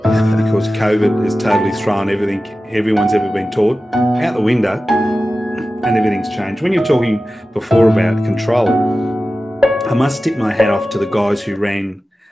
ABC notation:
X:1
M:4/4
L:1/8
Q:1/4=62
K:Alyd
V:1 name="Felt piano"
e3 a3 f2 | f2 g2 f2 d z | e2 f2 c2 c2 |]
V:2 name="Felt piano"
A,,2 [A,=CF]6 | B,,2 [A,DF]6 | A,,2 [A,CF]6 |]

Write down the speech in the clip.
because COVID has totally thrown everything everyone's ever been taught out the window and everything's changed. When you're talking before about control, I must tip my hat off to the guys who ran